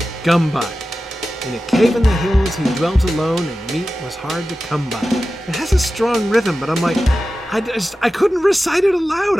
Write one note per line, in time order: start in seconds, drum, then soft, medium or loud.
0.00 hi-hat pedal medium
0.00 ride medium
0.31 ride medium
0.61 hi-hat pedal medium
0.61 ride medium
0.81 ride soft
0.92 ride medium
1.11 ride soft
1.23 hi-hat pedal medium
1.23 ride medium
1.41 ride medium
1.73 snare medium
1.84 snare medium
1.84 hi-hat pedal medium
2.04 kick medium
2.04 crash medium
2.34 kick medium
2.46 hi-hat pedal soft
2.46 ride medium
2.65 snare soft
2.65 ride soft
2.77 ride medium
2.95 kick medium
3.07 hi-hat pedal medium
3.07 ride medium
3.37 ride medium
3.69 hi-hat pedal soft
3.69 ride medium
3.87 ride medium
4.30 hi-hat pedal medium
4.30 ride medium
4.49 ride soft
4.61 ride medium
4.91 hi-hat pedal soft
4.91 ride medium
5.02 snare soft
5.10 snare soft
5.10 ride soft
5.23 ride medium
5.53 hi-hat pedal medium
5.53 ride medium
5.72 kick medium
5.72 ride soft
5.84 ride medium
6.14 hi-hat pedal soft
6.14 ride medium
6.34 ride soft
6.45 ride medium
6.76 hi-hat pedal medium
6.76 ride medium
6.86 snare soft
6.95 snare soft
6.95 ride soft
7.06 kick soft
7.06 crash medium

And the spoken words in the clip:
gum by. In a cave in the hills he dwelt alone, and meat was hard to come by. It has a strong rhythm, but I'm like, I just I couldn't recite it aloud.